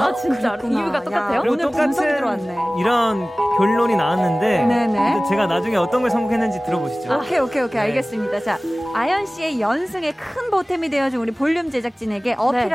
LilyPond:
\new Staff \with { instrumentName = "Celesta" } { \time 3/4 \key e \major \tempo 4 = 106 << { <dis'' fis''>2~ <dis'' fis''>8 r8 | <e'' gis''>4. <gis'' b''>8 <a'' cis'''>4 | <gis'' b''>16 <gis'' b''>8. <e'' gis''>8 <dis'' fis''>8 <b' e''>16 <e'' gis''>8. | <gis'' b''>4. <fis'' a''>8 <e'' gis''>8 <dis'' fis''>8 |
<b' fis''>4 <b' e''>4 r4 | <e' b' gis'' b''>2.~ | <e' b' gis'' b''>2. | } \\ { \tuplet 3/2 { b'8 b'8 dis''8 b'8 dis''8 b'8 dis''8 b'8 dis''8 } | \tuplet 3/2 { e'8 b'8 e''8 b'8 e''8 b'8 e''8 b'8 e''8 } | \tuplet 3/2 { gis'8 b'8 e''8 b'8 e''8 b'8~ b'8 b'8 e''8 } | \tuplet 3/2 { cis'8 cis''8 <cis'' e''>8 a'8 cis''8 <cis'' e''>8 b'8 b'8 <b' dis''>8 } |
\tuplet 3/2 { e'8 gis'8 b'8 gis'8 b'8 gis'8 b'8 gis'8 b'8 } | r2. | r2. | } >> }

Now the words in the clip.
아, 진짜. 이유가 똑같아요? 야, 오늘 분석이 들어왔네. 이런 결론이 나왔는데 네네. 근데 제가 나중에 어떤 걸 선곡했는지 들어보시죠. 오케이, 오케이, 오케이. 네. 알겠습니다. 자, 아연 씨의 연승에 큰 보탬이 되어준 우리 볼륨 제작진에게 어필 네.